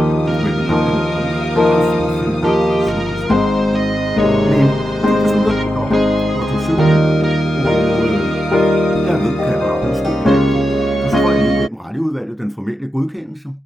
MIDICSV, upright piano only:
0, 0, Header, 1, 2, 480
1, 0, Start_track
1, 0, Tempo, 869565
1, 1824, Time_signature, 4, 2, 24, 8
1, 6450, End_track
2, 0, Start_track
2, 0, Title_t, "Upright piano"
2, 0, Program_c, 0, 0
2, 0, Note_on_c, 0, 53, 64
2, 0, Note_on_c, 0, 58, 59
2, 0, Note_on_c, 0, 63, 55
2, 0, Note_on_c, 0, 67, 63
2, 23, Control_c, 0, 64, 127
2, 357, Note_off_c, 0, 53, 0
2, 358, Note_off_c, 0, 58, 0
2, 359, Note_off_c, 0, 63, 0
2, 361, Note_off_c, 0, 67, 0
2, 383, Note_on_c, 0, 53, 69
2, 384, Note_on_c, 0, 58, 59
2, 387, Note_on_c, 0, 63, 60
2, 389, Note_on_c, 0, 70, 67
2, 839, Note_off_c, 0, 53, 0
2, 840, Note_off_c, 0, 58, 0
2, 841, Note_off_c, 0, 63, 0
2, 842, Note_off_c, 0, 70, 0
2, 859, Note_on_c, 0, 53, 74
2, 862, Note_on_c, 0, 58, 65
2, 864, Note_on_c, 0, 63, 62
2, 867, Note_on_c, 0, 70, 76
2, 1317, Note_off_c, 0, 53, 0
2, 1319, Note_off_c, 0, 58, 0
2, 1320, Note_off_c, 0, 63, 0
2, 1321, Note_off_c, 0, 70, 0
2, 1338, Note_on_c, 0, 53, 61
2, 1339, Note_on_c, 0, 58, 59
2, 1342, Note_on_c, 0, 63, 58
2, 1343, Note_on_c, 0, 70, 68
2, 1797, Note_off_c, 0, 53, 0
2, 1797, Note_off_c, 0, 58, 0
2, 1799, Note_off_c, 0, 63, 0
2, 1799, Note_off_c, 0, 70, 0
2, 1819, Note_on_c, 0, 56, 63
2, 1822, Note_on_c, 0, 60, 60
2, 1822, Note_on_c, 0, 63, 53
2, 1823, Note_on_c, 0, 44, 54
2, 1826, Note_on_c, 0, 72, 72
2, 1831, Control_c, 0, 64, 0
2, 1936, Control_c, 0, 64, 127
2, 2277, Note_off_c, 0, 56, 0
2, 2279, Note_off_c, 0, 60, 0
2, 2279, Note_off_c, 0, 63, 0
2, 2281, Note_off_c, 0, 72, 0
2, 2297, Note_on_c, 0, 56, 68
2, 2298, Note_on_c, 0, 58, 48
2, 2301, Note_on_c, 0, 63, 63
2, 2302, Note_on_c, 0, 75, 71
2, 2335, Note_on_c, 0, 48, 67
2, 2337, Note_off_c, 0, 58, 0
2, 2521, Note_off_c, 0, 44, 0
2, 2756, Note_off_c, 0, 56, 0
2, 2758, Note_off_c, 0, 63, 0
2, 2759, Note_off_c, 0, 75, 0
2, 2775, Note_off_c, 0, 48, 0
2, 2776, Note_on_c, 0, 56, 62
2, 2780, Note_on_c, 0, 60, 61
2, 2781, Note_on_c, 0, 63, 59
2, 2782, Note_on_c, 0, 72, 70
2, 3236, Note_off_c, 0, 56, 0
2, 3238, Note_off_c, 0, 60, 0
2, 3238, Note_off_c, 0, 63, 0
2, 3239, Note_off_c, 0, 72, 0
2, 3258, Note_on_c, 0, 56, 65
2, 3261, Note_on_c, 0, 60, 57
2, 3265, Note_on_c, 0, 63, 58
2, 3265, Note_on_c, 0, 72, 72
2, 3717, Note_off_c, 0, 56, 0
2, 3718, Note_off_c, 0, 60, 0
2, 3720, Note_off_c, 0, 63, 0
2, 3720, Note_off_c, 0, 72, 0
2, 3741, Note_on_c, 0, 55, 62
2, 3743, Note_on_c, 0, 63, 61
2, 3744, Note_on_c, 0, 51, 51
2, 3744, Note_on_c, 0, 65, 55
2, 3746, Note_on_c, 0, 70, 66
2, 3751, Control_c, 0, 64, 0
2, 3846, Control_c, 0, 64, 127
2, 4198, Note_off_c, 0, 55, 0
2, 4199, Note_off_c, 0, 63, 0
2, 4200, Note_off_c, 0, 65, 0
2, 4201, Note_off_c, 0, 70, 0
2, 4221, Note_on_c, 0, 55, 67
2, 4225, Note_on_c, 0, 63, 58
2, 4226, Note_on_c, 0, 65, 58
2, 4230, Note_on_c, 0, 70, 73
2, 4442, Note_off_c, 0, 51, 0
2, 4678, Note_off_c, 0, 55, 0
2, 4680, Note_off_c, 0, 63, 0
2, 4681, Note_off_c, 0, 65, 0
2, 4683, Note_off_c, 0, 70, 0
2, 4699, Note_on_c, 0, 55, 75
2, 4703, Note_on_c, 0, 63, 62
2, 4704, Note_on_c, 0, 65, 70
2, 4708, Note_on_c, 0, 70, 82
2, 5157, Note_off_c, 0, 55, 0
2, 5159, Note_off_c, 0, 63, 0
2, 5160, Note_off_c, 0, 65, 0
2, 5162, Note_off_c, 0, 70, 0
2, 5182, Note_on_c, 0, 75, 55
2, 5184, Note_on_c, 0, 67, 44
2, 5297, Note_off_c, 0, 75, 0
2, 5298, Note_off_c, 0, 67, 0
2, 5304, Note_on_c, 0, 72, 61
2, 5307, Note_on_c, 0, 63, 52
2, 5418, Note_off_c, 0, 72, 0
2, 5420, Note_off_c, 0, 63, 0
2, 5425, Note_on_c, 0, 70, 49
2, 5428, Note_on_c, 0, 61, 43
2, 5538, Note_off_c, 0, 70, 0
2, 5540, Note_off_c, 0, 61, 0
2, 5548, Note_on_c, 0, 67, 49
2, 5551, Note_on_c, 0, 58, 42
2, 5657, Note_on_c, 0, 56, 61
2, 5661, Note_on_c, 0, 49, 53
2, 5661, Note_on_c, 0, 61, 57
2, 5661, Note_on_c, 0, 65, 59
2, 5663, Note_on_c, 0, 73, 67
2, 5671, Control_c, 0, 64, 0
2, 5757, Control_c, 0, 64, 127
2, 5774, Note_off_c, 0, 67, 0
2, 5775, Note_off_c, 0, 58, 0
2, 6116, Note_off_c, 0, 56, 0
2, 6118, Note_off_c, 0, 61, 0
2, 6118, Note_off_c, 0, 65, 0
2, 6119, Note_off_c, 0, 73, 0
2, 6138, Note_on_c, 0, 56, 65
2, 6140, Note_on_c, 0, 61, 60
2, 6143, Note_on_c, 0, 65, 58
2, 6145, Note_on_c, 0, 73, 66
2, 6360, Note_off_c, 0, 49, 0
2, 6450, Note_off_c, 0, 56, 0
2, 6450, Note_off_c, 0, 61, 0
2, 6450, Note_off_c, 0, 65, 0
2, 6450, Note_off_c, 0, 73, 0
2, 6450, End_track
0, 0, End_of_file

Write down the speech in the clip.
et webinar i morgen. Ikke? Der er en fin fem års cyklus der. Men du besluttede at blive dommer, og du søgte, og øh, jeg ved, kan jeg bare huske, at øh, du strøg lige igennem retteudvalget den formelle godkendelse,